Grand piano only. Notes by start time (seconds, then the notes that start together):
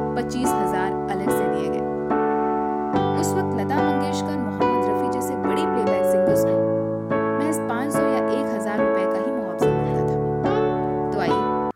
Already playing: D2 D3 A3 D4 F#4 B4
0.44 A3 D4 F#4 A4
1.26 A3 D4 F#4 B4
2.10 A3 D4 F#4 A4
2.93 G2 D3 G3 D4 B4 F#5
3.77 G3 D4 B4 F#5
4.60 G3 D4 F#4 B4
5.44 G3 D4 F#4 A4
6.26 A2 E3 A3 C#4 E4 C#5
7.10 A3 C#4 E4 C#5
7.94 A3 C#4 E4 C#5
8.78 A3 C#4 E4 C#5
9.61 D2 A2 A3 D4 F#4 B4
10.44 A3 D4 F#4 C#5
11.28 A3 D4 F#4 A4